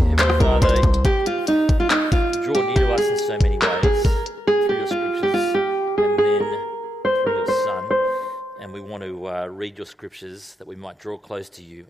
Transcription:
0.00 0.39 D#2 loud
0.00 0.15 A#4 medium
0.19 0.38 C5 medium
0.19 clap loud
0.19 closed hi-hat medium
0.30 cross-stick loud
0.40 0.61 C2 loud
0.40 0.60 A#4 medium
0.40 kick medium
0.40 closed hi-hat medium
0.62 0.82 C2 loud
0.62 1.02 C5 medium
0.62 kick loud
0.62 closed hi-hat medium
0.69 closed hi-hat medium
0.76 closed hi-hat soft
0.83 1.04 C2 loud
0.83 kick loud
0.83 closed hi-hat medium
0.94 closed hi-hat medium
1.05 1.24 G4 medium
1.05 kick loud
1.05 closed hi-hat medium
1.26 1.46 F4 medium
1.26 closed hi-hat medium
1.47 1.78 D#4 medium
1.47 closed hi-hat medium
1.69 kick loud
1.69 closed hi-hat medium
1.80 1.89 F4 medium
1.90 2.10 D#4 medium
1.90 clap loud
1.90 closed hi-hat medium
2.12 2.52 F4 medium
2.12 kick medium
2.12 closed hi-hat medium
2.33 closed hi-hat medium
2.55 2.74 G4 medium
2.55 closed hi-hat medium
2.76 2.95 G4 medium
2.76 kick loud
2.76 closed hi-hat medium
2.98 3.58 G#4 medium
2.98 closed hi-hat medium
3.19 closed hi-hat medium
3.41 kick loud
3.41 closed hi-hat medium
3.62 3.81 A#4 medium
3.62 clap loud
3.62 closed hi-hat medium
3.83 4.03 G#4 medium
3.83 kick medium
3.83 closed hi-hat medium
4.05 4.24 A#4 medium
4.05 kick medium
4.05 closed hi-hat medium
4.26 closed hi-hat medium
4.47 4.67 G#4 loud
4.69 4.88 G4 medium
4.91 5.21 F4 medium
5.23 5.33 G4 medium
5.34 5.53 F4 medium
5.54 5.95 G4 medium
5.98 6.17 G#4 medium
6.18 6.38 G#4 loud
6.40 7.01 A#4 medium
7.05 7.24 C5 medium
7.26 7.46 A#4 medium
7.48 7.88 C5 medium
7.91 9.15 C5 medium

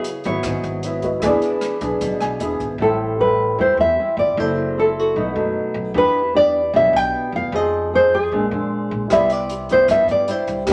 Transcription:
0.00 0.42 C#3 medium
0.00 0.99 E4 soft
0.00 1.00 F#4 soft
0.00 0.26 G#4 loud
0.00 1.01 B4 soft
0.00 1.02 D#5 soft
0.04 closed hi-hat soft
0.24 0.43 G#1 medium
0.24 0.81 F#3 medium
0.24 0.81 B3 medium
0.24 0.81 E4 medium
0.24 1.20 C#5 medium
0.24 closed hi-hat soft
0.43 0.53 G#1 medium
0.43 1.21 G#2 medium
0.43 kick medium
0.43 cross-stick medium
0.43 closed hi-hat soft
0.64 1.24 G#1 medium
0.64 closed hi-hat soft
0.83 1.09 F#3 medium
0.83 1.09 B3 medium
0.83 1.10 E4 medium
0.83 closed hi-hat soft
1.02 1.18 E4 soft
1.02 1.23 F#4 soft
1.02 1.22 B4 soft
1.02 1.24 D#5 soft
1.02 kick soft
1.02 closed hi-hat soft
1.20 1.41 E2 loud
1.20 1.99 E3 medium
1.20 1.79 B3 medium
1.20 1.79 D4 medium
1.20 2.75 E4 medium
1.20 2.77 G#4 soft
1.20 2.77 B4 medium
1.20 kick medium
1.20 cross-stick medium
1.20 closed hi-hat soft
1.24 1.79 G#4 medium
1.24 2.78 D5 medium
1.42 closed hi-hat soft
1.61 cross-stick medium
1.61 closed hi-hat soft
1.81 2.00 B1 medium
1.81 2.37 B3 medium
1.81 2.37 D4 medium
1.81 2.38 G#4 medium
1.81 kick medium
1.81 closed hi-hat soft
2.01 2.10 B1 medium
2.01 2.79 B2 soft
2.01 kick medium
2.01 closed hi-hat soft
2.21 2.39 B1 medium
2.21 2.39 G#5 soft
2.21 cross-stick medium
2.21 closed hi-hat soft
2.40 2.58 E1 medium
2.40 2.67 B3 medium
2.40 2.67 D4 soft
2.40 2.67 G#4 medium
2.40 2.77 E5 soft
2.40 closed hi-hat soft
2.60 2.78 G#1 medium
2.60 kick soft
2.60 closed hi-hat soft
2.78 3.54 A1 medium
2.78 3.57 A2 medium
2.78 3.16 G3 medium
2.78 3.17 C4 medium
2.78 3.17 E4 medium
2.78 3.22 A4 medium
3.19 3.55 G3 soft
3.19 3.56 C4 soft
3.19 3.56 E4 medium
3.19 3.60 B4 medium
3.58 3.77 E2 medium
3.58 4.35 E3 soft
3.58 3.95 G3 medium
3.58 3.95 C4 medium
3.58 3.95 E4 medium
3.58 3.78 C5 medium
3.77 3.96 E2 medium
3.77 4.19 E5 medium
3.99 4.35 G3 medium
3.99 4.35 C4 medium
3.99 4.35 E4 medium
4.17 4.36 G1 medium
4.17 4.40 D5 medium
4.37 5.12 F#1 loud
4.37 5.15 F#3 medium
4.37 4.74 C4 medium
4.37 4.74 E4 medium
4.37 4.74 A4 medium
4.37 4.79 C5 medium
4.78 5.15 C4 medium
4.78 5.15 E4 medium
4.78 5.15 A4 medium
4.78 4.99 A4 medium
4.99 5.77 F#4 medium
5.16 5.34 B1 medium
5.16 5.93 B2 soft
5.16 5.32 F#3 medium
5.16 5.33 A3 medium
5.16 5.33 D#4 medium
5.36 5.54 F#2 medium
5.36 5.92 F#3 medium
5.36 5.92 A3 medium
5.36 5.92 D#4 medium
5.74 5.93 B1 medium
5.94 6.69 E2 loud
5.94 6.71 E3 medium
5.94 6.20 B3 medium
5.94 6.20 D4 medium
5.94 6.20 G4 medium
5.94 6.36 B4 loud
6.34 6.59 B3 soft
6.34 6.60 D4 medium
6.34 6.60 G4 medium
6.34 6.76 D5 loud
6.73 6.92 B1 loud
6.73 7.50 B2 medium
6.73 7.27 B3 medium
6.73 7.27 D4 medium
6.73 7.27 G4 medium
6.73 6.96 E5 medium
6.93 7.11 B1 medium
6.93 7.35 G5 loud
7.32 7.51 E2 medium
7.32 7.55 F5 medium
7.52 8.27 F2 loud
7.52 8.29 F3 medium
7.52 7.89 C4 medium
7.52 7.89 D#4 medium
7.52 7.89 G#4 medium
7.52 7.94 D#5 loud
7.93 8.19 C4 medium
7.93 8.19 D#4 medium
7.93 8.19 G#4 medium
7.93 8.14 C5 medium
8.15 8.88 G#4 loud
8.32 8.50 A#1 medium
8.32 9.08 A#2 medium
8.32 8.43 G#3 medium
8.32 8.44 C4 medium
8.32 8.44 D4 medium
8.51 8.69 F2 medium
8.51 9.07 G#3 medium
8.51 9.07 C4 medium
8.51 9.07 D4 medium
8.91 9.09 A#1 medium
9.08 9.85 C2 medium
9.08 9.87 C3 medium
9.08 9.49 G3 medium
9.08 9.50 B3 medium
9.08 10.63 E4 soft
9.08 9.50 E4 medium
9.08 10.64 G4 soft
9.08 kick medium
9.08 cross-stick medium
9.08 closed hi-hat soft
9.12 10.66 D5 medium
9.12 9.32 E5 medium
9.12 10.65 B5 soft
9.30 9.71 D5 medium
9.30 closed hi-hat soft
9.50 closed hi-hat soft
9.69 10.25 G3 medium
9.69 10.26 B3 medium
9.69 10.26 E4 medium
9.69 9.91 C5 medium
9.69 kick soft
9.69 closed hi-hat soft
9.88 10.07 G2 loud
9.88 10.66 G2 medium
9.88 10.10 E5 medium
9.88 kick medium
9.88 cross-stick medium
9.88 closed hi-hat soft
10.08 10.26 G2 medium
10.08 10.30 D5 medium
10.08 closed hi-hat soft
10.28 10.64 G3 medium
10.28 10.64 E4 medium
10.28 10.69 C5 medium
10.28 closed hi-hat soft
10.47 10.66 C2 medium
10.47 kick soft
10.47 closed hi-hat soft
10.66 10.72 E2 loud
10.66 10.72 E3 medium
10.66 10.72 A#3 medium
10.66 10.72 A#3 soft
10.66 10.72 D4 medium
10.66 10.72 G4 soft
10.66 10.72 G4 medium
10.66 kick medium
10.66 cross-stick medium
10.66 closed hi-hat soft

